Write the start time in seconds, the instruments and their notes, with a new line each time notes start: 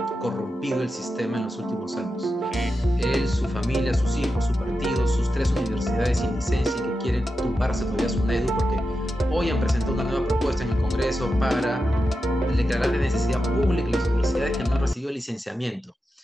Already playing: analog synth pad G3 C4 F4 A4
0.11 felt piano A4
0.71 felt piano C4
1.02 felt piano A3
1.32 felt piano A3
1.62 felt piano A3
1.93 felt piano A3
2.23 felt piano F3
2.42 felt piano A4
2.53 sub bass A#1, felt piano A#3, closed hi-hat, crash
2.84 felt piano F3, kick
2.90 analog synth pad F4
3.02 analog synth pad C4, felt piano A#4, closed hi-hat
3.14 felt piano A#4, snare, closed hi-hat
3.33 kick
3.44 sub bass A#1, cross-stick
3.63 closed hi-hat
3.67 analog synth pad A4
3.74 felt piano C4, closed hi-hat
3.93 kick, cross-stick
4.05 felt piano A#3
4.24 snare, closed hi-hat
4.35 felt piano A#3, kick
4.54 closed hi-hat
4.65 sub bass F1, felt piano F3
4.84 felt piano A#4, cross-stick, closed hi-hat
4.96 sub bass A#1, felt piano A#4, kick, closed hi-hat
5.45 kick, closed hi-hat
5.56 felt piano C4, snare
5.66 closed hi-hat
5.87 sub bass A#1, felt piano A#3, cross-stick
6.06 kick, closed hi-hat
6.13 felt piano A#3, kick, closed hi-hat
6.23 kick
6.47 sub bass D2, felt piano F3, kick
6.66 felt piano A#4, snare, closed hi-hat
6.78 felt piano A#4, closed hi-hat
7.08 kick
7.27 cross-stick, closed hi-hat
7.38 sub bass F1, felt piano C4, closed hi-hat
7.57 kick
7.68 felt piano A3
7.99 felt piano A3, snare, closed hi-hat
8.18 kick
8.29 sub bass F1, felt piano F3, cross-stick
8.48 felt piano A4, closed hi-hat
8.59 felt piano A4, kick, closed hi-hat
8.78 cross-stick
9.09 closed hi-hat
9.20 felt piano C4, kick, closed hi-hat
9.50 sub bass C2, felt piano A3
9.69 kick, cross-stick, closed hi-hat
9.80 sub bass F1, felt piano A3, closed hi-hat
9.99 cross-stick
10.01 cross-stick
10.05 cross-stick
10.07 cross-stick
10.09 felt piano F3, cross-stick
10.30 felt piano A4, kick, closed hi-hat
10.36 kick
10.41 kick, snare, closed hi-hat
10.51 kick
10.72 sub bass F1, kick, cross-stick
10.78 kick
10.82 kick
10.90 kick, closed hi-hat
10.98 felt piano C4, kick, closed hi-hat
11.32 sub bass A1, felt piano A3, kick
11.51 snare, closed hi-hat
11.59 felt piano D4, snare, closed hi-hat
11.81 felt piano A2, kick
11.84 kick
11.87 kick
11.90 felt piano A3, kick
11.93 kick
11.98 kick
12.02 kick
12.07 kick
12.12 cross-stick, closed hi-hat
12.23 sub bass A#1, felt piano A#4, closed hi-hat
12.42 felt piano C4
12.53 kick
12.72 closed hi-hat
12.84 snare, closed hi-hat
13.02 kick
13.14 sub bass A#1, felt piano A#3, cross-stick
13.33 closed hi-hat
13.44 felt piano A#3, closed hi-hat
13.63 kick, cross-stick
13.74 felt piano F3
13.93 felt piano A#4, snare, closed hi-hat
14.05 felt piano A#4, kick, closed hi-hat
14.24 felt piano C4
14.35 sub bass F1, cowbell
14.54 cross-stick, closed hi-hat
14.62 sub bass A#1, kick, cross-stick
14.65 cross-stick, closed hi-hat
14.72 cross-stick
14.76 cross-stick